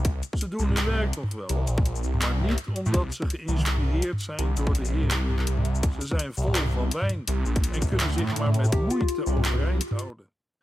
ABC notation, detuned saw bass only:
X:1
M:4/4
L:1/16
Q:"Swing 16ths" 1/4=166
K:Bb
V:1 name="Detuned saw bass" clef=bass
C,,2 z4 C,,6 z4 | C,,2 B,,,4 C,,6 z3 A,, | C,,2 z4 C,,6 z4 | C,,2 B,,,4 C,,4 C,,2 C,,4 |
C,,2 z4 C,,6 z4 | C,,2 B,,,4 C,,2 D,,2 A,,6 | C,,2 z4 C,,6 z4 |]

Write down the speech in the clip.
Ze doen hun werk nog wel, maar niet omdat ze geïnspireerd zijn door de Here. Ze zijn vol van wijn en kunnen zich maar met moeite overeind houden.